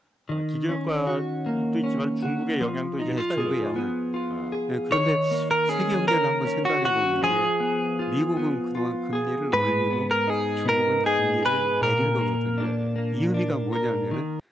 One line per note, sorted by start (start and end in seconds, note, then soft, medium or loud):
0.29 2.60 D#3 soft
0.69 1.82 C#4 soft
1.07 2.21 F#4 soft
1.46 2.68 A#3 soft
1.83 2.68 C#4 soft
2.22 2.68 F#4 soft
2.60 4.91 F3 medium
2.99 3.17 D#4 soft
3.17 4.13 F4 soft
3.37 4.51 G#4 soft
3.76 4.98 B3 soft
4.14 4.98 F4 soft
4.52 4.98 G#4 soft
4.91 7.21 D#3 medium
4.91 5.50 C#5 medium
5.31 6.06 A#3 soft
5.51 5.69 A#4 medium
5.68 6.44 C#4 soft
5.68 6.08 G#4 medium
6.07 7.30 A#3 soft
6.07 6.65 A#4 medium
6.45 7.30 C#4 soft
6.65 6.83 F#4 medium
6.84 7.30 F#4 soft
6.84 7.23 F#4 medium
7.22 9.51 F3 medium
7.22 8.72 G#4 medium
7.60 8.36 B3 soft
7.99 8.74 F4 soft
8.37 9.90 B3 soft
8.75 9.59 F4 soft
9.13 10.27 G#4 soft
9.52 11.81 G#2 medium
9.52 10.05 B4 medium
9.90 10.64 B3 soft
10.11 10.30 A#4 medium
10.27 11.03 D#4 soft
10.27 10.67 G#4 medium
10.65 11.88 B3 soft
10.65 11.03 A#4 medium
11.04 11.88 D#4 soft
11.04 11.45 G#4 medium
11.43 11.88 G#4 soft
11.43 11.83 B4 medium
11.81 14.12 A#2 medium
11.81 12.64 A#4 medium
12.19 12.95 A#3 soft
12.58 13.33 D4 soft
12.96 14.40 A#3 soft
13.34 14.19 D4 soft
13.73 14.40 A#4 soft
14.11 14.40 D#3 medium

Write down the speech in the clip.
아, 기저 효과도 있지만 중국의 영향도 이제 예, 크다 중국의 이거죠. 영향. 아. 예, 그런데 세계 경제를 한번 생각해 보면요. 예. 미국은 그동안 금리를 올리고 중국은 금리를 내린 내렸죠. 거거든요. 예, 예. 이 의미가 뭐냐면은